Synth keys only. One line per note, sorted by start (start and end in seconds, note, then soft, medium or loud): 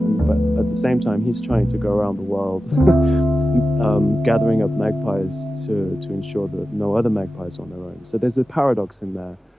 0.00 2.75 F3 medium
0.00 2.76 A3 soft
0.00 2.76 B3 medium
0.00 1.88 B4 medium
2.72 7.26 D3 medium
2.77 7.32 C4 medium
2.82 7.37 F4 medium
2.88 7.43 E5 medium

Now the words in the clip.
And but at the same time, he's trying to go around the world. Um, gathering up magpies to, to ensure that no other magpies are on their own. So there's a paradox in there